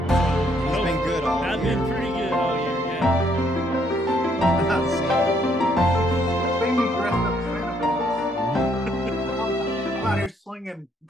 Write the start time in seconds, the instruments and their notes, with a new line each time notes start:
Already playing: grand piano C3 C4 F4 A4 C5
0.09 double bass section F1, cello section F2, grand piano F2 C5 F5 A5, violin section C5, concert bass drum, crash
0.29 grand piano A4
0.47 grand piano C4
0.66 grand piano F4
0.85 viola section C4 C5, grand piano C5, violin section F5
1.06 grand piano A4
1.25 grand piano C4 F5 A5 D6
1.44 grand piano F4
1.61 cello section C2, double bass section C2, grand piano C3, violin section A4
1.79 grand piano A4
1.98 grand piano C4
2.15 grand piano F4
2.31 viola section C4 C5, violin section C5 F5, grand piano C5 F5 A5 C6
2.49 grand piano A4
2.67 grand piano C4
2.85 grand piano F4
3.01 double bass section F1, cello section F2, grand piano F2 E5 G5 A#5, violin section D5
3.20 grand piano G4
3.37 grand piano C4, violin section C5
3.56 grand piano E4
3.70 viola section C4 C5, violin section A#4 E5
3.74 grand piano C5
3.90 grand piano G4
4.07 grand piano C4 A5, violin section C5
4.24 grand piano E4
4.41 double bass section F1, cello section F2, grand piano F2 E5 G5 A#5, violin section D5
4.59 grand piano G4
4.75 grand piano C4
4.92 grand piano E4
5.09 viola section C4 C5, grand piano C5 E5 G5, violin section E5
5.27 grand piano G4
5.43 grand piano C4
5.60 grand piano E4 A#5
5.77 double bass section F1, grand piano F2 C5 F5 A5, cello section F2, violin section C5
5.95 grand piano A4
6.11 grand piano C4
6.27 grand piano F4
6.43 viola section C4 C5, grand piano C5, violin section F5
6.61 grand piano A4
6.78 grand piano C4 D6
6.94 grand piano F4
7.11 grand piano A#1 C6, double bass section A#1, cello section A#2, violin section A#4
7.29 grand piano A#4
7.45 grand piano D4, violin section C5
7.62 grand piano F4
7.81 viola section D4 A#4, grand piano D5 A#5, violin section D5 F5
7.99 grand piano A#4 A5
8.18 grand piano D4 A#5
8.36 grand piano F4 A5
8.55 grand piano C2 C5 E5 G5, double bass section C2, cello section C3, violin section E5
8.73 grand piano G4
8.93 grand piano C4
9.12 grand piano E4
9.29 viola section C4 G4, grand piano C5, violin section E5
9.48 grand piano G4
9.67 grand piano C4, violin section D5
9.86 grand piano E4
10.03 double bass section G1, grand piano G2, cello section G2, violin section E5
10.22 grand piano G4